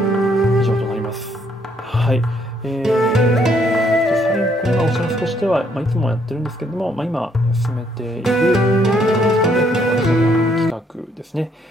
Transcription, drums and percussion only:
0.14 darbuka tek
0.44 darbuka dum
0.74 darbuka ka
1.04 darbuka tek
1.35 darbuka tek
1.49 darbuka ka
1.65 darbuka tek
1.79 darbuka ka
1.94 darbuka dum
2.24 darbuka tek
3.15 darbuka dum
3.75 darbuka tek
4.05 darbuka ka
4.65 darbuka dum
4.95 darbuka tek
5.56 darbuka tek
5.86 darbuka dum
6.46 darbuka tek
7.35 darbuka dum
7.65 darbuka tek
8.25 darbuka tek
8.55 darbuka dum
9.14 darbuka tek
9.45 darbuka ka
10.05 darbuka dum
10.35 darbuka tek
10.65 darbuka ka

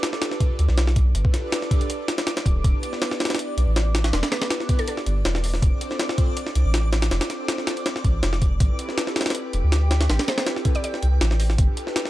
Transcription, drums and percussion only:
0.03 snare, closed hi-hat
0.13 snare
0.22 snare, closed hi-hat
0.31 snare
0.40 kick, closed hi-hat
0.59 closed hi-hat
0.69 snare
0.78 snare, closed hi-hat
0.87 snare
0.96 kick, closed hi-hat
1.15 closed hi-hat
1.25 kick
1.34 snare, closed hi-hat
1.52 snare, closed hi-hat
1.62 snare
1.71 kick, closed hi-hat
1.81 closed hi-hat
1.90 closed hi-hat
2.08 snare, closed hi-hat
2.18 snare, closed hi-hat
2.27 snare, closed hi-hat
2.37 snare, closed hi-hat
2.46 kick, closed hi-hat
2.64 kick, closed hi-hat
2.83 closed hi-hat
2.93 snare
3.02 snare, closed hi-hat
3.11 snare
3.20 snare, closed hi-hat
3.25 snare, closed hi-hat
3.30 snare, closed hi-hat
3.35 snare, closed hi-hat
3.39 closed hi-hat
3.58 closed hi-hat
3.76 snare, closed hi-hat
3.95 snare, closed hi-hat
4.04 snare, closed hi-hat
4.13 snare, closed hi-hat
4.23 snare, closed hi-hat
4.32 snare, closed hi-hat
4.42 snare, closed hi-hat
4.50 snare, closed hi-hat
4.60 snare
4.69 kick, closed hi-hat
4.79 closed hi-hat
4.88 closed hi-hat
4.97 snare
5.06 closed hi-hat
5.25 snare, closed hi-hat
5.35 snare
5.44 open hi-hat
5.54 snare
5.62 kick, closed hi-hat
5.81 closed hi-hat
5.91 snare
5.99 snare, closed hi-hat
6.09 snare
6.18 kick, closed hi-hat
6.37 closed hi-hat
6.47 snare
6.55 closed hi-hat
6.74 snare, closed hi-hat
6.93 snare, closed hi-hat
7.02 snare, closed hi-hat
7.11 snare, closed hi-hat
7.21 snare, closed hi-hat
7.30 snare, closed hi-hat
7.48 snare, closed hi-hat
7.58 snare
7.67 snare, closed hi-hat
7.77 closed hi-hat
7.86 snare, closed hi-hat
7.96 snare
8.04 kick, closed hi-hat
8.23 snare, closed hi-hat
8.33 snare
8.42 kick, closed hi-hat
8.60 kick, closed hi-hat
8.79 closed hi-hat
8.89 snare
8.98 snare, closed hi-hat
9.07 snare
9.16 snare, closed hi-hat
9.21 snare, closed hi-hat
9.26 snare, closed hi-hat
9.30 snare, closed hi-hat
9.35 closed hi-hat
9.53 closed hi-hat
9.72 snare, closed hi-hat
9.91 snare, closed hi-hat
10.01 snare, closed hi-hat
10.10 snare, closed hi-hat
10.19 snare, closed hi-hat
10.28 snare, closed hi-hat
10.38 snare, closed hi-hat
10.47 snare, closed hi-hat
10.56 snare
10.65 kick, closed hi-hat
10.75 closed hi-hat
10.84 closed hi-hat
10.94 snare
11.03 closed hi-hat
11.21 snare, closed hi-hat
11.31 snare
11.40 open hi-hat
11.50 snare
11.58 kick, closed hi-hat
11.77 closed hi-hat
11.87 snare
11.96 snare, closed hi-hat
12.05 snare

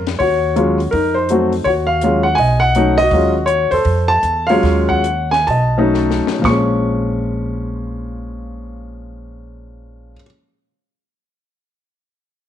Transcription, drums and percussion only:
0.07 snare, ride
0.20 kick, open hi-hat
0.56 closed hi-hat
0.80 open hi-hat
0.93 kick, open hi-hat
1.29 closed hi-hat
1.53 open hi-hat
1.65 kick, open hi-hat
2.01 closed hi-hat
2.38 kick, open hi-hat
2.75 closed hi-hat
2.98 open hi-hat
3.11 kick, open hi-hat
3.48 closed hi-hat
3.72 open hi-hat
3.85 kick, open hi-hat
4.23 closed hi-hat
4.49 open hi-hat
4.63 kick, snare, open hi-hat
4.90 kick
5.04 closed hi-hat
5.33 snare
5.48 kick, open hi-hat
5.94 snare
6.11 snare
6.27 snare
6.44 kick, snare

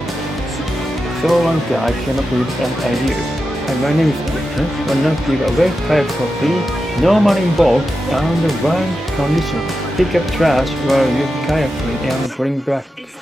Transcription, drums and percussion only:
0.08 snare, open hi-hat
0.38 kick
0.68 kick, open hi-hat
0.84 snare
0.98 kick
1.14 snare
1.28 snare, open hi-hat
1.88 kick, open hi-hat
2.18 kick
2.48 snare
2.63 snare
2.79 snare
2.94 snare
3.07 kick, crash
3.24 snare
3.38 kick
3.54 snare
3.67 snare, open hi-hat
4.27 kick, open hi-hat
4.58 kick
4.88 snare, open hi-hat
5.18 kick
5.48 kick, open hi-hat
5.65 snare
5.78 kick
6.09 snare, open hi-hat
6.68 kick, open hi-hat
6.98 kick
7.28 snare, open hi-hat
7.58 kick
7.88 kick, open hi-hat
8.18 kick
8.34 snare
8.49 snare, open hi-hat
9.08 kick, open hi-hat
9.38 kick
9.68 snare, open hi-hat
9.98 kick
10.29 kick, open hi-hat
10.45 snare
10.59 kick
10.75 snare
10.89 snare, open hi-hat
11.49 kick, open hi-hat
11.80 kick
12.10 snare, open hi-hat

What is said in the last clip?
So one guy came up with an idea. Hi, my name is huh? Why not give away kayaks for free? No money involved, under one condition. Pick up trash while you're kayaking and bring back.